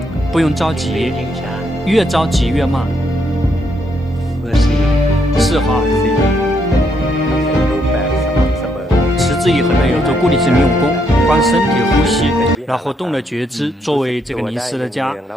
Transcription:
Already playing: double bass section C2, cello section C3, french horn section G3 D#4, viola section C4, violin section G4 D#5
0.14 double bass section F1, cello section F2, french horn section A3 C4, violin section A4 F5, taiko
2.34 french horn section A#3 D4, viola section D4, violin section A#4, taiko
3.44 taiko
4.53 double bass section G2, cello section D3, trombone section G3 D4, viola section A#3 D4, french horn section D4, flute section D5, violin section D5, trumpet section D5, concert bass drum, taiko, crash
4.81 double bass section G2, viola section D4, violin section G5
5.08 double bass section G2, viola section D4 G4, violin section A#5
5.35 double bass section G2, cello section G3, viola section A#3 D4, french horn section G4, violin section D5 G5, trumpet section G5, flute section G5, taiko
5.62 double bass section G2, cello section A3, viola section D4, french horn section A4, violin section G5 A5, trumpet section A5, flute section A5
5.90 double bass section G2, viola section D4 G4, violin section A#5
6.16 double bass section G2, cello section G3, viola section A#3 D4, french horn section G4, violin section D5 G5, trumpet section G5, flute section G5, taiko
6.57 cello section F3, french horn section F4, violin section F5, flute section F5, trumpet section F5
6.72 double bass section C2, cello section D#3, viola section C4, trombone section C4, french horn section D#4, violin section C5 D#5, trumpet section D#5, taiko
6.99 double bass section C2, viola section C4 D#4, violin section D#5
7.27 double bass section C2, viola section C4 G4, violin section G5
7.54 double bass section C2, viola section C4, violin section C5, taiko
7.81 double bass section C2, cello section D#3, viola section C4 D#4, french horn section D#4, flute section D#5, trumpet section D#5, violin section D#5
8.09 double bass section C2, viola section C4 G4, violin section G5
8.36 double bass section C2, viola section C4, violin section C5, taiko
8.91 double bass section F1, cello section F3, trombone section F3 A3, viola section C4, french horn section F4, violin section A4 F5, trumpet section F5, flute section F5, taiko
9.18 double bass section F1, viola section C4 F4, violin section C5
9.45 double bass section F1, cello section F3, viola section C4 A4, french horn section F4, flute section F5, trumpet section F5, violin section F5
9.73 double bass section F1, viola section C4, violin section A4, taiko
9.87 cello section D#3, french horn section D#4, trumpet section D#5, violin section D#5, flute section D#5
10.00 double bass section F1, cello section F3, viola section C4 F4, french horn section F4, violin section C5 F5, trumpet section F5, flute section F5
10.27 double bass section F1, viola section C4 A4, violin section F5
10.54 double bass section F1, viola section C4, violin section A4, taiko
11.09 double bass section F1, trombone section D3 A#3, cello section A#3, viola section D4, french horn section A#4, violin section A#4 A#5, trumpet section A#5, flute section A#5, taiko
11.37 double bass section F1, viola section D4 F4, violin section D5
11.63 double bass section F1, cello section G3, viola section D4 A#4, french horn section G4, violin section F5 G5, flute section G5, trumpet section G5
11.91 double bass section F1, viola section D4, violin section A#4, taiko
12.05 cello section A3, french horn section A4, trumpet section A5, violin section A5, flute section A5
12.18 double bass section F1, cello section A#3, viola section D4 F4, french horn section A#4, violin section D5 A#5, flute section A#5, trumpet section A#5
12.45 double bass section F1, viola section D4 A#4, violin section F5

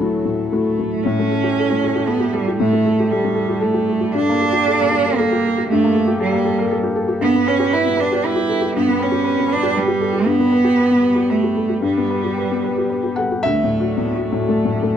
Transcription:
Already playing: felt piano D2, cello F#3, analog synth pad F#3 E4 A4
0.00 felt piano A3 E4 F#4
0.25 felt piano A2
0.49 cello A3, felt piano A3 E4 F#4
0.79 felt piano A3
1.03 felt piano A2, analog synth pad G3 E4 A4, cello C#4
1.19 felt piano A3
1.31 felt piano A4
1.44 felt piano G4
1.59 felt piano A4
1.70 felt piano A3
1.84 felt piano A4
1.95 felt piano G4
2.07 cello B3, felt piano A4
2.20 felt piano G4
2.33 cello G3, felt piano A4
2.48 felt piano G4
2.57 felt piano A2, cello A3
2.73 felt piano A3
2.86 felt piano A4
3.00 felt piano G4
3.11 cello G3, felt piano A4
3.24 felt piano A3
3.35 felt piano A4
3.49 felt piano G4
3.61 cello A3, felt piano A4
3.74 felt piano G4
3.89 felt piano A4
4.01 felt piano G4
4.14 felt piano G2, cello D4, analog synth pad G4
4.29 felt piano A#3
4.41 felt piano A4
4.53 felt piano G4
4.68 felt piano A4
4.80 felt piano A#3
4.92 felt piano A4
5.06 felt piano A#4
5.18 cello A#3, felt piano A4
5.32 felt piano G4
5.45 felt piano A4
5.58 felt piano G4
5.69 felt piano G2, cello A3
5.84 felt piano A#3
5.95 felt piano A4
6.07 felt piano G4
6.20 cello G3, felt piano A4
6.32 felt piano A#3
6.45 felt piano A4
6.58 felt piano A#4
6.71 felt piano A4
6.83 felt piano G4
6.96 felt piano A4
7.08 felt piano G4
7.18 felt piano G2, analog synth pad G3 G4 B4, cello B3
7.34 felt piano B3
7.46 cello C#4, felt piano B4
7.59 felt piano G4
7.73 cello E4, felt piano B4
7.85 felt piano B3
7.97 cello D4, felt piano B4
8.12 felt piano G4
8.24 cello E4, felt piano B4
8.36 felt piano G4
8.49 felt piano A4
8.62 felt piano G4
8.76 felt piano G2, cello B3
8.89 felt piano B3
9.00 cello C#4, felt piano B4
9.12 felt piano G4
9.24 felt piano B4
9.38 felt piano B3
9.48 felt piano B4
9.53 cello D4
9.63 felt piano G4
9.75 cello G3, felt piano B4
9.88 felt piano G4
10.01 felt piano A4
10.13 felt piano G4
10.26 felt piano G2, cello B3
10.39 felt piano B3
10.52 felt piano B4
10.64 felt piano G4
10.77 felt piano B4
10.91 felt piano B3
11.02 felt piano B4
11.15 felt piano G4
11.30 cello A3, felt piano B4
11.44 felt piano G4
11.56 felt piano A4
11.69 felt piano G4
11.82 felt piano G2, cello G3, analog synth pad G3 G4 B4
11.97 felt piano B3
12.10 felt piano B4
12.24 felt piano G4
12.38 felt piano B4
12.51 felt piano B3
12.64 felt piano B4
12.78 felt piano G4
12.90 felt piano B4
13.03 felt piano G4
13.16 felt piano A4 F#5
13.32 felt piano G4
13.43 felt piano D2 E5, analog synth pad F#3 A4 D5, cello A3
13.63 felt piano A2
13.80 felt piano F#4
13.97 felt piano A2, cello B3
14.15 felt piano F#4
14.24 cello A3
14.32 felt piano A2
14.49 felt piano A3
14.65 felt piano A2
14.83 felt piano A3

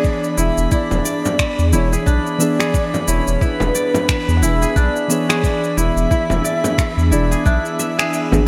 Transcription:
Already playing: synth keys E3 B3 D4 G#4, analog synth pad E3 B3 D4 G#4, kora D4 E4 G#4 E5, soft synth lead D5, synth texture B5
0.04 kick, shaker
0.24 shaker
0.37 analog synth bass E1, kora E4, soft synth lead E5, shaker
0.58 analog synth bass E1, shaker
0.72 kora E4, soft synth lead D5, kick, shaker
0.91 analog synth bass E1, frame drum, shaker
1.05 kora D5, shaker
1.25 frame drum, shaker
1.39 finger snap, kick, shaker
1.59 analog synth bass E2, shaker
1.72 analog synth bass E1, synth keys E3 B3 D4 G#4, kora E4, soft synth lead C#5, shaker
1.93 kora G#4, shaker
2.06 analog synth bass B1, kora D4, soft synth lead D5, kick, shaker
2.27 shaker
2.38 synth keys E3 B3 D4 G#4, kora E5, shaker
2.59 kora G#4, finger snap, shaker
2.74 kick, shaker
2.94 frame drum, shaker
3.08 analog synth bass E1, kora E4, soft synth lead C#5, shaker
3.28 analog synth bass E1, shaker
3.41 kora E4, soft synth lead B4, kick, shaker
3.60 analog synth bass E1, frame drum, shaker
3.75 kora D5, shaker
3.94 frame drum, shaker
4.09 finger snap, kick, shaker
4.28 analog synth bass E2, shaker
4.37 soft synth lead F#5
4.41 analog synth bass E1, synth keys E3 B3 D4 G#4, kora E4, soft synth lead E5, shaker
4.62 kora G#4, shaker
4.76 analog synth bass B1, kora D4, soft synth lead D5, kick, shaker
4.96 shaker
5.08 synth keys E3 B3 D4 G#4, soft synth lead C#5, kora E5, shaker
5.29 kora G#4, finger snap, shaker
5.44 soft synth lead D5, kick, shaker
5.64 shaker
5.77 analog synth bass E1, kora E4, soft synth lead E5, shaker
5.97 analog synth bass E1, shaker
6.11 kora E4, kick, shaker
6.30 analog synth bass E1, frame drum, shaker
6.44 kora D5, shaker
6.64 frame drum, shaker
6.78 finger snap, kick, shaker
6.97 analog synth bass E2, shaker
7.11 analog synth bass E1, synth keys E3 B3 D4 G#4, kora E4, soft synth lead D5, shaker
7.31 kora G#4, shaker
7.46 analog synth bass B1, kora D4, soft synth lead E5, kick, shaker
7.65 shaker
7.79 kora E5, shaker
7.99 kora G#4, finger snap, shaker
8.14 shaker
8.31 analog synth bass G#1, synth keys E3 B3 D4 G#4, frame drum, shaker

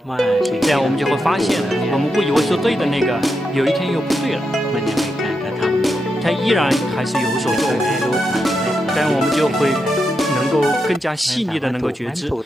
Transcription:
0.19 string section B2 F#3 G#3 E4 F#4, synth pluck B4, synth arpeggio sound B4
0.30 synth arpeggio sound G#4
0.41 synth arpeggio sound F#4
0.52 synth arpeggio sound E4
0.62 synth arpeggio sound B4, snare
0.73 synth arpeggio sound G#4
0.84 synth arpeggio sound F#4
0.95 synth arpeggio sound E4
1.06 synth pluck G#4, synth arpeggio sound B4
1.17 synth arpeggio sound G#4
1.28 synth arpeggio sound F#4
1.39 synth arpeggio sound E4, snare
1.49 synth arpeggio sound B4, snare
1.60 synth arpeggio sound G#4
1.71 synth arpeggio sound F#4, synth pluck A4
1.82 synth arpeggio sound E4
1.93 string section C#3 A3, synth arpeggio sound C#5
2.04 synth arpeggio sound A4
2.15 synth arpeggio sound F#4, synth pluck G#4
2.25 synth arpeggio sound E4
2.36 synth arpeggio sound C#5, snare
2.47 synth arpeggio sound A4
2.58 synth arpeggio sound F#4
2.69 synth arpeggio sound E4
2.80 synth arpeggio sound C#5
2.91 synth arpeggio sound A4
3.02 synth arpeggio sound F#4, synth pluck F#4
3.12 synth arpeggio sound E4
3.23 synth arpeggio sound C#5, snare
3.34 synth arpeggio sound A4
3.45 synth arpeggio sound F#4
3.56 synth arpeggio sound E4
3.67 string section E3 G#3 G#4, synth pluck C#5, synth arpeggio sound E5
3.78 synth arpeggio sound C#5
3.88 synth arpeggio sound G#4
3.99 synth arpeggio sound E4
4.10 synth arpeggio sound E5, snare
4.21 synth arpeggio sound C#5
4.32 synth arpeggio sound G#4
4.43 synth arpeggio sound E4
4.54 synth pluck G#4, synth arpeggio sound E5
4.65 synth arpeggio sound C#5
4.75 synth arpeggio sound G#4
4.86 synth arpeggio sound E4, snare
4.97 synth arpeggio sound E5, snare
5.08 synth arpeggio sound C#5
5.19 synth pluck F#4, synth arpeggio sound G#4
5.30 synth arpeggio sound E4
5.41 string section B2 F#3 A3 D4 A4, synth arpeggio sound D5
5.52 synth arpeggio sound B4
5.62 synth pluck F#4, synth arpeggio sound A4
5.73 synth arpeggio sound F#4
5.84 synth arpeggio sound D5, snare
5.95 synth arpeggio sound B4
6.06 synth arpeggio sound A4
6.17 synth arpeggio sound F#4
6.28 synth arpeggio sound D5
6.39 synth arpeggio sound B4
6.49 synth pluck F#4, synth arpeggio sound A4
6.60 synth arpeggio sound F#4
6.71 synth arpeggio sound D5, snare
6.82 synth arpeggio sound B4
6.93 synth arpeggio sound A4
7.04 synth arpeggio sound F#4
7.15 string section C#3 F#3 E4 A4, synth arpeggio sound C#5, supersaw synth A5
7.25 synth arpeggio sound A4
7.36 synth arpeggio sound F#4
7.47 synth arpeggio sound E4, supersaw synth G#5
7.58 synth arpeggio sound C#5, snare
7.69 synth arpeggio sound A4
7.80 synth arpeggio sound F#4, supersaw synth G#5
7.91 synth arpeggio sound E4
8.02 synth arpeggio sound C#5
8.12 synth arpeggio sound A4, supersaw synth F#5
8.23 synth arpeggio sound F#4
8.34 synth arpeggio sound E4, snare
8.45 synth arpeggio sound C#5, supersaw synth E5, snare
8.56 synth arpeggio sound A4
8.67 synth arpeggio sound F#4
8.78 synth arpeggio sound E4
8.88 string section D3, synth arpeggio sound D5, supersaw synth F#5
8.99 synth arpeggio sound A4
9.10 synth arpeggio sound F#4
9.21 synth arpeggio sound E4, supersaw synth E5
9.32 synth arpeggio sound D5, snare
9.43 synth arpeggio sound A4
9.54 synth arpeggio sound F#4, supersaw synth E5
9.65 synth arpeggio sound E4
9.75 synth arpeggio sound D5
9.86 synth arpeggio sound A4, supersaw synth D5
9.97 synth arpeggio sound F#4
10.08 synth arpeggio sound E4
10.19 supersaw synth C#5, synth arpeggio sound D5, snare
10.30 synth arpeggio sound A4
10.41 synth arpeggio sound F#4
10.52 synth arpeggio sound E4
10.62 string section B2 F#3 D4, synth arpeggio sound D5, supersaw synth F#5
10.73 synth arpeggio sound B4
10.84 synth arpeggio sound A4

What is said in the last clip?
这样我们就会发现，我们误以为说对的那个，有一天又不对了。他依然还是有所作为，但我们就会能够更加细腻的能够觉知。